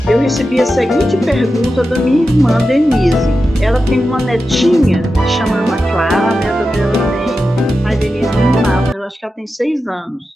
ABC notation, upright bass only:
X:1
M:4/4
L:1/8
Q:"Swing" 1/4=188
K:G
V:1 name="Upright bass" clef=bass
_B,,,2 D,, z =F,,2 G,,2 | A,,2 E,,2 D,,2 B,,,2 | G,,,2 E,,,2 F,,,2 G,,,2 | A,,,2 C,,2 D,,2 F,, z |
G,,2 F,,2 E,,2 G,,2 | D,,2 C,,2 G,,, z B,,,2 | C,,2 G,,,2 B,,,2 (3C,, B,,, G,,, |]